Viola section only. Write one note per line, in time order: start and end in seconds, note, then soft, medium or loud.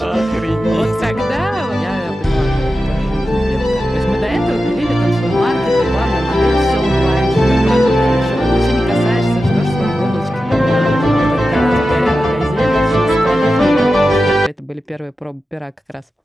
0.11 0.27 A3 medium
0.28 0.36 A3 soft
0.46 0.53 A3 soft
0.62 0.79 A3 medium
0.80 0.88 A3 medium
0.98 1.05 A3 medium
1.15 1.31 B3 medium
1.32 1.40 B3 soft
1.51 1.59 B3 soft
1.69 1.86 B3 soft
1.88 1.95 B3 soft
2.05 2.12 B3 soft
2.23 2.30 E4 medium
2.40 2.57 D4 medium
2.57 2.75 C4 medium
2.75 3.26 G3 medium
3.27 3.78 A3 medium
3.79 4.30 C4 medium
4.29 4.46 D4 medium
4.46 4.53 C4 medium
4.64 4.71 D4 medium
4.81 5.31 F4 medium
5.32 5.82 E4 medium
5.83 6.33 C4 medium
6.32 6.50 E4 loud
6.48 6.66 D4 medium
6.67 6.84 C4 medium
6.83 7.34 G3 medium
7.35 7.86 A3 medium
7.86 8.38 C4 medium
8.37 8.55 D4 medium
8.54 8.72 A#3 medium
8.72 8.90 C4 medium
8.90 9.08 D4 medium
9.07 9.25 C4 medium
9.25 9.43 A#3 medium
9.43 10.22 B3 medium
10.49 10.57 A4 medium
10.49 10.57 C5 medium
10.68 10.75 A4 medium
10.68 10.75 C5 medium
10.85 10.92 A4 medium
10.85 10.93 C5 medium
11.03 11.10 A4 medium
11.03 11.10 C5 medium
11.21 11.28 A4 medium
11.21 11.28 C5 medium
11.38 11.45 A4 medium
11.38 11.44 C5 medium
11.54 11.61 A4 medium
11.54 11.61 D5 medium
11.72 11.79 A4 medium
11.72 11.79 D5 medium
11.88 11.95 A4 medium
11.88 11.95 D5 medium
12.05 12.12 A4 medium
12.05 12.12 D5 medium
12.22 12.29 A4 medium
12.22 12.29 D5 medium
12.39 12.47 A4 medium
12.39 12.47 D5 medium
12.56 12.63 A4 medium
12.56 12.63 C5 medium
12.73 12.81 A4 medium
12.73 12.80 C5 medium
12.90 12.97 A4 medium
12.90 12.97 C5 medium
13.08 13.15 A4 medium
13.08 13.15 C5 medium
13.24 13.32 A4 medium
13.24 13.31 C5 medium
13.41 13.48 A4 medium
13.41 13.49 C5 medium
13.58 13.66 B4 medium
13.58 13.66 D5 medium
13.76 13.83 B4 medium
13.76 13.83 D5 medium
13.93 14.00 B4 medium
13.93 14.00 D5 medium
14.11 14.18 B4 medium
14.11 14.18 D5 medium
14.27 14.34 B4 medium
14.27 14.34 D5 medium
14.44 14.47 B4 medium
14.44 14.47 D5 medium